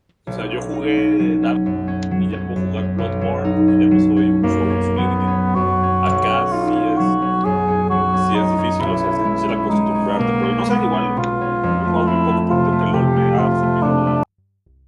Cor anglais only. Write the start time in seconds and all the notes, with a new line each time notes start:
4.43 A#3
4.97 B3
5.55 F#4
6.52 F4
6.98 F#4
7.45 G#4
7.90 F#4
8.35 D#4
8.81 E4
9.70 D#4
10.18 A#3
10.69 B3
11.18 F4
12.07 E4
12.50 F4
12.94 G4
13.38 F4
13.82 D4